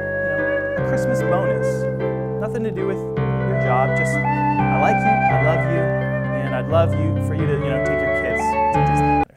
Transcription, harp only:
0.00 0.80 G1 medium
0.00 0.36 D#4 soft
0.00 0.37 G4 soft
0.00 0.37 B4 soft
0.00 0.38 D#5 soft
0.00 0.81 F5 soft
0.38 0.81 D#4 soft
0.38 1.19 G4 soft
0.38 0.82 B4 soft
0.38 0.82 D#5 soft
0.77 3.15 C2 soft
1.19 1.98 E4 soft
1.19 1.98 G4 soft
1.19 1.99 A4 soft
1.19 1.99 C5 soft
1.99 2.77 E4 soft
1.99 2.77 G4 soft
1.99 2.78 A4 soft
1.99 2.78 C5 soft
2.77 6.68 E4 soft
2.77 3.64 G4 soft
2.77 3.20 A4 soft
2.81 5.04 C5 soft
3.16 4.57 C2 medium
3.40 3.87 B4 soft
3.65 5.75 G4 soft
3.88 4.35 B4 soft
4.12 4.63 D4 soft
4.36 4.63 B4 soft
4.58 5.29 C2 medium
4.83 6.23 C4 soft
5.05 5.52 C5 soft
5.05 8.77 E5 soft
5.30 7.41 C2 medium
5.53 6.00 C5 soft
5.76 7.40 G4 soft
6.01 6.45 C5 soft
6.24 7.15 C4 soft
6.46 6.91 C5 soft
6.70 7.41 G2 soft
6.92 7.41 C5 soft
7.16 7.41 C4 soft
7.39 8.73 D2 medium
7.61 8.05 C#5 soft
7.84 9.23 F#4 soft
8.07 8.51 C#5 soft
8.30 8.97 A3 soft
8.53 8.77 C#5 soft
8.74 9.23 D2 medium
8.98 9.23 A3 soft
9.20 9.23 B4 soft

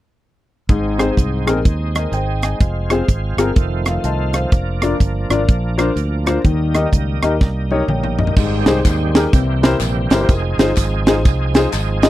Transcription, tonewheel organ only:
0.69 3.54 G#3 medium
0.69 2.59 C4 medium
0.69 2.59 D#4 medium
2.61 4.51 C4 medium
2.61 3.55 F4 medium
3.55 4.51 D#3 medium
3.55 6.42 F3 medium
3.55 4.51 A3 medium
3.55 4.51 F4 medium
4.52 8.33 A#3 medium
4.52 6.43 D4 medium
6.45 8.35 G3 medium
6.45 8.35 D#4 medium
8.38 9.32 D#3 medium
8.38 10.28 G3 medium
8.38 9.32 G#3 medium
8.38 12.10 C4 medium
8.38 10.28 G4 medium
9.34 10.29 E3 medium
9.34 10.29 A#3 medium
10.30 12.10 F3 medium
10.30 12.10 G#3 medium
10.30 12.10 D#4 medium
10.30 12.10 G#4 medium

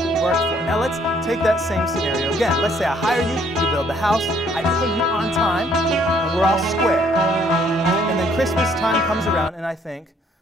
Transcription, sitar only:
0.00 0.15 E4 medium
0.15 0.33 F#4 medium
0.33 0.83 G#4 medium
0.50 0.67 E4 soft
0.86 1.03 E4 soft
1.04 1.21 E4 soft
1.24 1.40 E4 soft
1.41 1.57 E4 soft
1.60 1.76 E4 soft
1.77 1.94 E4 soft
1.96 2.13 G#4 loud
2.14 2.31 G#4 medium
2.31 2.50 F#4 medium
2.50 2.66 G#4 medium
2.68 2.84 E4 soft
3.02 3.07 G#4 loud
3.07 3.18 G#4 medium
3.07 3.11 B4 medium
3.19 3.38 G#4 medium
3.36 3.55 F#4 medium
3.55 3.73 G#4 medium
3.75 3.92 E4 soft
3.94 4.10 E4 soft
4.12 4.28 G#4 medium
4.29 4.47 G#4 medium
4.47 4.65 F#4 medium
4.65 4.81 E4 soft
4.65 5.15 G#4 medium
4.83 4.99 E4 soft
5.02 5.17 E4 soft
5.19 5.35 E4 soft
5.36 5.53 E4 soft
5.55 5.71 E4 soft
5.74 5.84 E4 loud
5.85 5.90 E4 medium
5.91 6.45 C#4 loud
6.08 6.24 E4 soft
6.26 6.42 E4 soft
6.43 6.61 F#3 medium
6.62 6.80 G#3 medium
6.79 6.95 E4 medium
6.98 7.14 E4 soft
7.15 7.50 F#3 medium
7.33 7.49 E4 soft
7.50 7.85 E3 medium
7.68 7.84 E4 soft
7.85 8.20 G#3 loud
8.04 8.20 E4 soft
8.21 8.57 G#3 medium
8.39 8.55 E4 soft
8.57 8.93 B3 loud
8.75 8.90 E4 soft
8.94 9.42 C#4 loud
9.11 9.27 E4 soft

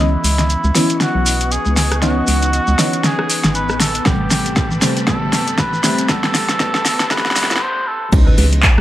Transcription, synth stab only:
0.00 0.73 E3 medium
0.00 0.73 B3 medium
0.00 0.73 C#4 medium
0.00 0.73 D#5 loud
0.75 2.00 E3 medium
0.75 2.00 B3 medium
0.75 2.00 C#4 medium
0.75 2.00 E4 loud
2.02 2.76 E3 medium
2.02 2.76 B3 medium
2.02 2.76 C#4 medium
2.02 2.76 D#4 loud
2.79 3.79 E3 medium
2.79 3.79 B3 medium
2.79 3.79 C#4 medium
2.79 3.79 D#4 medium
4.06 4.79 C3 medium
4.06 4.79 G3 medium
4.06 4.79 A3 medium
4.06 4.79 B3 medium
4.82 5.06 C3 medium
4.82 5.06 G3 medium
4.82 5.06 A3 medium
4.82 5.06 C4 medium
5.07 5.81 C3 medium
5.07 5.81 G3 medium
5.07 5.81 A3 medium
5.07 5.81 B3 loud
5.84 6.07 C3 medium
5.84 6.07 G3 medium
5.84 6.07 A3 medium
5.84 6.07 C4 medium
6.09 6.58 C3 medium
6.09 6.58 G3 medium
6.09 6.58 A3 medium
6.09 6.58 B3 loud
6.60 7.09 C3 medium
6.60 7.09 G3 medium
6.60 7.09 A3 medium
6.60 7.09 B3 loud
7.11 7.35 C3 medium
7.11 7.35 G3 medium
7.11 7.35 A3 medium
7.11 7.35 B3 loud
7.36 7.60 C3 loud
7.36 7.60 G3 medium
7.36 7.60 A3 medium
7.36 7.60 B3 loud
8.12 8.81 E3 medium
8.12 8.81 B3 medium
8.12 8.81 C#4 medium
8.12 8.81 D#4 loud

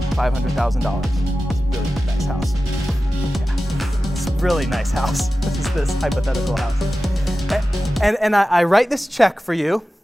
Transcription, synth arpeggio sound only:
3.35 3.46 G3 medium
3.58 3.69 F#3 medium
3.81 3.88 F#3 medium
4.04 4.15 G3 medium
4.27 4.38 F#3 medium
4.50 4.57 F#3 medium
4.73 4.84 G3 medium
4.96 5.07 F#3 medium
5.19 5.27 F#3 medium
5.42 5.53 G3 medium
5.66 5.76 F#3 medium
5.89 5.96 F#3 medium
6.12 6.23 G3 medium
6.35 6.46 F#3 medium
6.58 6.65 F#3 medium
6.81 6.92 G3 medium
7.04 7.15 F#3 medium
7.27 7.34 F#3 medium
7.50 7.61 G3 medium
7.73 7.84 F#3 medium
7.96 8.04 F#3 medium

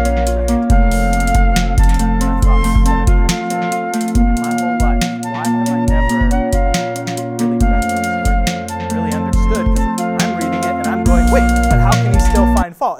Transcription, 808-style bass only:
0.00 0.56 A#1 loud
0.70 1.32 F1 loud
1.35 1.76 F1 loud
1.78 2.40 F1 loud
2.42 2.74 F1 loud
2.75 3.06 F1 loud
3.07 3.28 F1 loud
11.06 11.68 A#1 loud
11.71 12.12 A#2 loud
12.14 12.63 A#1 loud

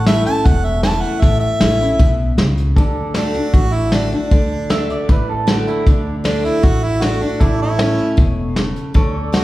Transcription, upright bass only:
0.00 0.23 A1 loud
0.46 1.01 E1 medium
1.23 1.50 A1 medium
1.61 1.94 A1 medium
1.99 2.32 B1 medium
2.38 2.71 C#2 medium
2.76 3.32 D2 medium
3.54 4.09 A1 medium
4.31 4.87 D2 medium
5.09 5.64 A1 medium
5.86 6.42 D2 medium
6.64 7.19 A1 medium
7.41 7.96 A1 medium
8.18 8.73 E1 medium
8.94 9.43 D2 medium

